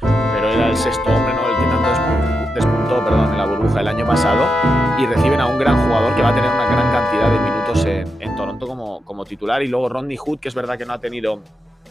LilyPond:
<<
  \new Staff \with { instrumentName = "Bandoneon" } { \time 4/4 \key a \minor \tempo 4 = 117 << { e''4. gis''8 a''8. b''8. a''8~ | a''16 f''8 e''16 d''2 r8 d''8 | e''4. gis''8 a''8 gis''8 gis''4~ | gis''2. r4 |
a''8 r2. r8 | } \\ { <a' c''>2 <c'' e''>8. e''8. <e'' f''>8~ | <e'' f''>4 <f' a'>2 r4 | <gis' b'>2 d''4 <b' d''>4~ | <b' d''>2. r4 |
r1 | } >> }
  \new Staff \with { instrumentName = "Grand piano" } { \clef bass \time 4/4 \key a \minor <a,, a, c e a e'>8 r8 <e,, e, c e a e'>8 r8 <a,, a, c e a e'>8 r8 <e,, e, c e a e'>8 r32 b,,32 c,32 cis,32 | <d, d f a e'>8 r8 <a,, a, d f a e'>8 r8 <d, d f a e'>8 r8 <a,, a, d f a e'>8 r32 cis,32 d,32 dis,32 | <e, d e gis b e'>8 r8 <b,, b, d gis b e'>8 r8 <e, d e gis b e'>8 r8 <b,, b, d gis b e'>8 r32 fis,,32 g,,32 gis,,32 | <a,, a, c e a e'>8 r8 <e,, e, c e a e'>8 r8 <a,, a, c e a e'>8 r8 <e, d e gis b e'>8 r8 |
<a,, a c' e'>8 r2. r8 | }
  \new Staff \with { instrumentName = "Double bass" } { \clef bass \time 4/4 \key a \minor a,,8 r8 e,,8 r8 a,,8 r8 e,,8 c,8 | d,8 r8 a,,8 r8 d,8 r8 a,,8 d,8 | e,8 r8 b,,8 r8 e,8 r8 b,,8 g,,8 | a,,8 r8 e,,8 r8 a,,8 r8 e,8 r8 |
a,,8 r2. r8 | }
>>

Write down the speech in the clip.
pero era el sexto hombre, ¿no? El que tanto despuntó, perdón, en la burbuja el año pasado. Y reciben a un gran jugador que va a tener una gran cantidad de minutos en, Toronto como, como titular. Y luego Rodney Hood, que es verdad que no ha tenido